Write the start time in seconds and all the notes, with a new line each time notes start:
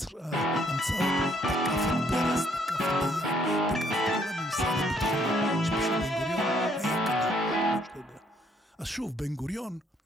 0.33 E2 B2 E3
0.55 E5, muted overdriven electric guitar stroke
0.79 B5
1.00 F#2 C#3 F#3 B5
1.21 E5, muted overdriven electric guitar stroke
1.44 E2 B2 E3 D5
1.68 G#2 D#3 G#3 E5
1.90 E2 B2 E5
2.12 E2 B2 E3
2.36 muted overdriven electric guitar stroke
2.80 F#2 C#3 F#3
3.03 muted overdriven electric guitar stroke
3.24 E2 B2 E3
3.46 G#2 D#3 G#3
3.70 E2 B2
3.76 D6
3.91 A2 E3 A3 B5
4.06 A5
4.14 muted overdriven electric guitar stroke
4.22 G5
4.38 E5
4.53 D5
4.59 B2 F#3 B3
4.66 B4
4.81 A#4, muted overdriven electric guitar stroke
4.98 A4
5.02 A2 E3 A3
5.13 G4
5.25 C#3 G#3 C#4 E4
5.42 E4
5.49 A2 E3
5.72 A2 E3 A3
5.94 muted overdriven electric guitar stroke
6.38 B2 F#3 B3
6.61 muted overdriven electric guitar stroke
6.84 A2 E3 A3
7.07 B2 F#3 B3
7.30 A2 E3 A3
7.52 E3 G#3 B3 E4 G#4